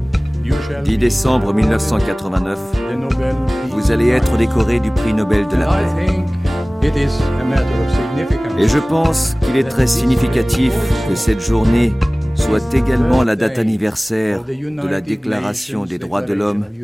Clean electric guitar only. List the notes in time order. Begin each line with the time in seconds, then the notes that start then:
0.51 F3 A3 D4 F4
1.25 F3 A#3 D4 F4
1.99 F3 A#3 D4 F4
2.74 F3 A#3 D4 F4
3.48 F3 A#3 D4 F4
4.22 F3 A3 C4 F4
4.97 F3 A3 C4 F4
5.71 F3 A3 C4 F4
6.45 F3 A3 C4 F4
7.19 F3 A3 D4 F4
7.93 F3 A3 D4 F4
8.67 F3 A3 D4 F4
9.42 F3 A3 D4 F4
10.17 F3 A3 D4 F4
10.91 F3 A3 D4 F4
11.65 F3 A3 D4 F4
12.39 F3 A3 D4 F4
13.13 F3 A#3 D4 F4